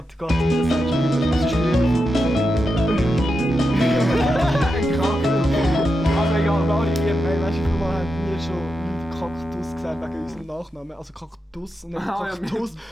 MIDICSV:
0, 0, Header, 1, 5, 480
1, 0, Start_track
1, 0, Key_signature, 4, "major"
1, 0, Tempo, 409836
1, 372, Time_signature, 7, 3, 24, 8
1, 14396, End_track
2, 0, Start_track
2, 0, Title_t, "Clean electric guitar"
2, 0, Program_c, 0, 27
2, 354, Note_on_c, 0, 71, 75
2, 471, Note_off_c, 0, 71, 0
2, 471, Note_on_c, 0, 68, 62
2, 721, Note_off_c, 0, 68, 0
2, 830, Note_on_c, 0, 75, 72
2, 953, Note_on_c, 0, 71, 58
2, 961, Note_off_c, 0, 75, 0
2, 1080, Note_on_c, 0, 76, 65
2, 1083, Note_off_c, 0, 71, 0
2, 1326, Note_off_c, 0, 76, 0
2, 1432, Note_on_c, 0, 75, 61
2, 1551, Note_off_c, 0, 75, 0
2, 1555, Note_on_c, 0, 78, 66
2, 1664, Note_off_c, 0, 78, 0
2, 1664, Note_on_c, 0, 76, 59
2, 1782, Note_off_c, 0, 76, 0
2, 1787, Note_on_c, 0, 75, 62
2, 2033, Note_off_c, 0, 75, 0
2, 2038, Note_on_c, 0, 73, 86
2, 2151, Note_on_c, 0, 69, 59
2, 2165, Note_off_c, 0, 73, 0
2, 2402, Note_off_c, 0, 69, 0
2, 2518, Note_on_c, 0, 76, 75
2, 2632, Note_on_c, 0, 71, 54
2, 2646, Note_off_c, 0, 76, 0
2, 2752, Note_on_c, 0, 76, 67
2, 2763, Note_off_c, 0, 71, 0
2, 3003, Note_off_c, 0, 76, 0
2, 3127, Note_on_c, 0, 75, 61
2, 3245, Note_off_c, 0, 75, 0
2, 3245, Note_on_c, 0, 76, 67
2, 3366, Note_off_c, 0, 76, 0
2, 3371, Note_on_c, 0, 75, 62
2, 3487, Note_off_c, 0, 75, 0
2, 3487, Note_on_c, 0, 73, 66
2, 3728, Note_off_c, 0, 73, 0
2, 3728, Note_on_c, 0, 71, 84
2, 3847, Note_on_c, 0, 68, 60
2, 3851, Note_off_c, 0, 71, 0
2, 4091, Note_off_c, 0, 68, 0
2, 4206, Note_on_c, 0, 75, 70
2, 4327, Note_on_c, 0, 71, 58
2, 4331, Note_off_c, 0, 75, 0
2, 4452, Note_off_c, 0, 71, 0
2, 4457, Note_on_c, 0, 76, 69
2, 4697, Note_off_c, 0, 76, 0
2, 4807, Note_on_c, 0, 75, 63
2, 4918, Note_off_c, 0, 75, 0
2, 4918, Note_on_c, 0, 78, 66
2, 5048, Note_off_c, 0, 78, 0
2, 5048, Note_on_c, 0, 76, 59
2, 5174, Note_off_c, 0, 76, 0
2, 5174, Note_on_c, 0, 75, 65
2, 5417, Note_off_c, 0, 75, 0
2, 5419, Note_on_c, 0, 71, 82
2, 5539, Note_off_c, 0, 71, 0
2, 5541, Note_on_c, 0, 68, 65
2, 5781, Note_off_c, 0, 68, 0
2, 5902, Note_on_c, 0, 75, 70
2, 6012, Note_on_c, 0, 71, 54
2, 6021, Note_off_c, 0, 75, 0
2, 6136, Note_off_c, 0, 71, 0
2, 6139, Note_on_c, 0, 76, 66
2, 6380, Note_off_c, 0, 76, 0
2, 6482, Note_on_c, 0, 75, 57
2, 6596, Note_off_c, 0, 75, 0
2, 6596, Note_on_c, 0, 78, 62
2, 6725, Note_off_c, 0, 78, 0
2, 6730, Note_on_c, 0, 76, 58
2, 6848, Note_off_c, 0, 76, 0
2, 6848, Note_on_c, 0, 75, 59
2, 7075, Note_off_c, 0, 75, 0
2, 7079, Note_on_c, 0, 64, 62
2, 7127, Note_on_c, 0, 68, 63
2, 7176, Note_on_c, 0, 71, 58
2, 7217, Note_off_c, 0, 64, 0
2, 7221, Note_on_c, 0, 76, 62
2, 12185, Note_off_c, 0, 68, 0
2, 12209, Note_off_c, 0, 71, 0
2, 12232, Note_off_c, 0, 76, 0
2, 14396, End_track
3, 0, Start_track
3, 0, Title_t, "Clean electric guitar"
3, 0, Program_c, 1, 27
3, 346, Note_on_c, 1, 40, 66
3, 604, Note_on_c, 1, 59, 53
3, 833, Note_on_c, 1, 63, 54
3, 1061, Note_on_c, 1, 52, 53
3, 1307, Note_off_c, 1, 59, 0
3, 1312, Note_on_c, 1, 59, 57
3, 1530, Note_off_c, 1, 52, 0
3, 1535, Note_on_c, 1, 52, 52
3, 1778, Note_off_c, 1, 59, 0
3, 1783, Note_on_c, 1, 57, 51
3, 1917, Note_off_c, 1, 57, 0
3, 1917, Note_on_c, 1, 59, 47
3, 2014, Note_off_c, 1, 63, 0
3, 2019, Note_on_c, 1, 47, 74
3, 2039, Note_off_c, 1, 40, 0
3, 2045, Note_off_c, 1, 59, 0
3, 2270, Note_on_c, 1, 57, 53
3, 2522, Note_on_c, 1, 61, 55
3, 2747, Note_off_c, 1, 52, 0
3, 2752, Note_on_c, 1, 52, 56
3, 2756, Note_off_c, 1, 47, 0
3, 2965, Note_off_c, 1, 57, 0
3, 2979, Note_on_c, 1, 57, 53
3, 3233, Note_off_c, 1, 52, 0
3, 3238, Note_on_c, 1, 52, 57
3, 3477, Note_off_c, 1, 57, 0
3, 3493, Note_on_c, 1, 57, 53
3, 3727, Note_on_c, 1, 49, 67
3, 3734, Note_off_c, 1, 57, 0
3, 3971, Note_on_c, 1, 59, 55
3, 4006, Note_off_c, 1, 61, 0
3, 4206, Note_on_c, 1, 63, 54
3, 4435, Note_off_c, 1, 52, 0
3, 4440, Note_on_c, 1, 52, 58
3, 4452, Note_off_c, 1, 49, 0
3, 4691, Note_on_c, 1, 47, 60
3, 4921, Note_off_c, 1, 47, 0
3, 4926, Note_on_c, 1, 49, 56
3, 5159, Note_off_c, 1, 49, 0
3, 5163, Note_on_c, 1, 51, 55
3, 5385, Note_off_c, 1, 63, 0
3, 5409, Note_on_c, 1, 40, 71
3, 5411, Note_off_c, 1, 51, 0
3, 5646, Note_off_c, 1, 59, 0
3, 5651, Note_on_c, 1, 61, 56
3, 5881, Note_on_c, 1, 68, 62
3, 6102, Note_off_c, 1, 52, 0
3, 6116, Note_on_c, 1, 52, 53
3, 6356, Note_off_c, 1, 61, 0
3, 6370, Note_on_c, 1, 61, 52
3, 6596, Note_off_c, 1, 52, 0
3, 6610, Note_on_c, 1, 52, 56
3, 6826, Note_off_c, 1, 61, 0
3, 6840, Note_on_c, 1, 61, 50
3, 7063, Note_off_c, 1, 61, 0
3, 7064, Note_off_c, 1, 68, 0
3, 7073, Note_off_c, 1, 40, 0
3, 7087, Note_on_c, 1, 40, 61
3, 7095, Note_off_c, 1, 52, 0
3, 7109, Note_on_c, 1, 52, 58
3, 7131, Note_on_c, 1, 61, 56
3, 7161, Note_on_c, 1, 68, 55
3, 12212, Note_off_c, 1, 40, 0
3, 12223, Note_off_c, 1, 52, 0
3, 12234, Note_off_c, 1, 61, 0
3, 12249, Note_off_c, 1, 68, 0
3, 14396, End_track
4, 0, Start_track
4, 0, Title_t, "Fingered electric bass"
4, 0, Program_c, 2, 33
4, 354, Note_on_c, 2, 40, 91
4, 587, Note_off_c, 2, 40, 0
4, 738, Note_on_c, 2, 40, 70
4, 1071, Note_off_c, 2, 40, 0
4, 1095, Note_on_c, 2, 49, 72
4, 1430, Note_off_c, 2, 49, 0
4, 1449, Note_on_c, 2, 39, 72
4, 1675, Note_off_c, 2, 39, 0
4, 1802, Note_on_c, 2, 52, 76
4, 2031, Note_off_c, 2, 52, 0
4, 2046, Note_on_c, 2, 35, 91
4, 2273, Note_off_c, 2, 35, 0
4, 2407, Note_on_c, 2, 35, 74
4, 2746, Note_off_c, 2, 35, 0
4, 2760, Note_on_c, 2, 44, 84
4, 3102, Note_off_c, 2, 44, 0
4, 3130, Note_on_c, 2, 33, 69
4, 3356, Note_off_c, 2, 33, 0
4, 3492, Note_on_c, 2, 47, 73
4, 3718, Note_off_c, 2, 47, 0
4, 3731, Note_on_c, 2, 37, 95
4, 3957, Note_off_c, 2, 37, 0
4, 4087, Note_on_c, 2, 37, 71
4, 4428, Note_off_c, 2, 37, 0
4, 4460, Note_on_c, 2, 47, 75
4, 4795, Note_off_c, 2, 47, 0
4, 4817, Note_on_c, 2, 35, 75
4, 5042, Note_off_c, 2, 35, 0
4, 5177, Note_on_c, 2, 49, 75
4, 5402, Note_off_c, 2, 49, 0
4, 5413, Note_on_c, 2, 40, 98
4, 5640, Note_off_c, 2, 40, 0
4, 5780, Note_on_c, 2, 40, 69
4, 6116, Note_off_c, 2, 40, 0
4, 6145, Note_on_c, 2, 49, 78
4, 6480, Note_off_c, 2, 49, 0
4, 6508, Note_on_c, 2, 37, 72
4, 6729, Note_off_c, 2, 37, 0
4, 6858, Note_on_c, 2, 52, 72
4, 7084, Note_off_c, 2, 52, 0
4, 7096, Note_on_c, 2, 40, 79
4, 12169, Note_off_c, 2, 40, 0
4, 14396, End_track
5, 0, Start_track
5, 0, Title_t, "Drums"
5, 342, Note_on_c, 9, 42, 74
5, 349, Note_on_c, 9, 36, 99
5, 459, Note_off_c, 9, 42, 0
5, 466, Note_off_c, 9, 36, 0
5, 585, Note_on_c, 9, 42, 54
5, 593, Note_on_c, 9, 38, 30
5, 702, Note_off_c, 9, 42, 0
5, 710, Note_off_c, 9, 38, 0
5, 825, Note_on_c, 9, 42, 68
5, 834, Note_on_c, 9, 38, 90
5, 943, Note_off_c, 9, 42, 0
5, 951, Note_off_c, 9, 38, 0
5, 1072, Note_on_c, 9, 42, 57
5, 1190, Note_off_c, 9, 42, 0
5, 1314, Note_on_c, 9, 42, 73
5, 1431, Note_off_c, 9, 42, 0
5, 1551, Note_on_c, 9, 42, 56
5, 1556, Note_on_c, 9, 36, 72
5, 1559, Note_on_c, 9, 38, 31
5, 1668, Note_off_c, 9, 42, 0
5, 1673, Note_off_c, 9, 36, 0
5, 1676, Note_off_c, 9, 38, 0
5, 1790, Note_on_c, 9, 42, 58
5, 1796, Note_on_c, 9, 36, 62
5, 1907, Note_off_c, 9, 42, 0
5, 1913, Note_off_c, 9, 36, 0
5, 2040, Note_on_c, 9, 36, 101
5, 2040, Note_on_c, 9, 42, 77
5, 2157, Note_off_c, 9, 36, 0
5, 2157, Note_off_c, 9, 42, 0
5, 2284, Note_on_c, 9, 42, 57
5, 2401, Note_off_c, 9, 42, 0
5, 2515, Note_on_c, 9, 42, 70
5, 2523, Note_on_c, 9, 38, 96
5, 2632, Note_off_c, 9, 42, 0
5, 2640, Note_off_c, 9, 38, 0
5, 2770, Note_on_c, 9, 42, 52
5, 2887, Note_off_c, 9, 42, 0
5, 3008, Note_on_c, 9, 36, 97
5, 3008, Note_on_c, 9, 42, 72
5, 3125, Note_off_c, 9, 36, 0
5, 3125, Note_off_c, 9, 42, 0
5, 3249, Note_on_c, 9, 36, 69
5, 3251, Note_on_c, 9, 42, 54
5, 3366, Note_off_c, 9, 36, 0
5, 3369, Note_off_c, 9, 42, 0
5, 3489, Note_on_c, 9, 36, 64
5, 3493, Note_on_c, 9, 42, 54
5, 3606, Note_off_c, 9, 36, 0
5, 3610, Note_off_c, 9, 42, 0
5, 3721, Note_on_c, 9, 42, 67
5, 3727, Note_on_c, 9, 36, 101
5, 3838, Note_off_c, 9, 42, 0
5, 3845, Note_off_c, 9, 36, 0
5, 3966, Note_on_c, 9, 42, 56
5, 4083, Note_off_c, 9, 42, 0
5, 4208, Note_on_c, 9, 42, 72
5, 4216, Note_on_c, 9, 38, 93
5, 4325, Note_off_c, 9, 42, 0
5, 4333, Note_off_c, 9, 38, 0
5, 4443, Note_on_c, 9, 42, 51
5, 4451, Note_on_c, 9, 38, 29
5, 4560, Note_off_c, 9, 42, 0
5, 4568, Note_off_c, 9, 38, 0
5, 4688, Note_on_c, 9, 42, 79
5, 4805, Note_off_c, 9, 42, 0
5, 4929, Note_on_c, 9, 36, 68
5, 4929, Note_on_c, 9, 42, 57
5, 5046, Note_off_c, 9, 36, 0
5, 5046, Note_off_c, 9, 42, 0
5, 5165, Note_on_c, 9, 42, 55
5, 5170, Note_on_c, 9, 36, 67
5, 5282, Note_off_c, 9, 42, 0
5, 5287, Note_off_c, 9, 36, 0
5, 5403, Note_on_c, 9, 42, 77
5, 5410, Note_on_c, 9, 36, 93
5, 5520, Note_off_c, 9, 42, 0
5, 5527, Note_off_c, 9, 36, 0
5, 5651, Note_on_c, 9, 42, 60
5, 5768, Note_off_c, 9, 42, 0
5, 5892, Note_on_c, 9, 42, 74
5, 5900, Note_on_c, 9, 38, 88
5, 6009, Note_off_c, 9, 42, 0
5, 6017, Note_off_c, 9, 38, 0
5, 6140, Note_on_c, 9, 42, 56
5, 6258, Note_off_c, 9, 42, 0
5, 6369, Note_on_c, 9, 42, 79
5, 6373, Note_on_c, 9, 36, 95
5, 6486, Note_off_c, 9, 42, 0
5, 6490, Note_off_c, 9, 36, 0
5, 6613, Note_on_c, 9, 36, 71
5, 6613, Note_on_c, 9, 42, 55
5, 6730, Note_off_c, 9, 36, 0
5, 6731, Note_off_c, 9, 42, 0
5, 6853, Note_on_c, 9, 36, 59
5, 6854, Note_on_c, 9, 42, 53
5, 6970, Note_off_c, 9, 36, 0
5, 6971, Note_off_c, 9, 42, 0
5, 7095, Note_on_c, 9, 36, 94
5, 7096, Note_on_c, 9, 49, 76
5, 7212, Note_off_c, 9, 36, 0
5, 7213, Note_off_c, 9, 49, 0
5, 14396, End_track
0, 0, End_of_file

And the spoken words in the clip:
geht, geht ein, das sagt schon vieles. Was ist grün auf, dem- auf dem WC? Ein, Ein Kaktus. Also egal, wahre Liebe. Hey, weißt du, wie viel Mal haben mir schon Leute Kaktus gesagt wegen unserem Nachnamen? Also Kaktus und nicht Ah, ja, Kaktus.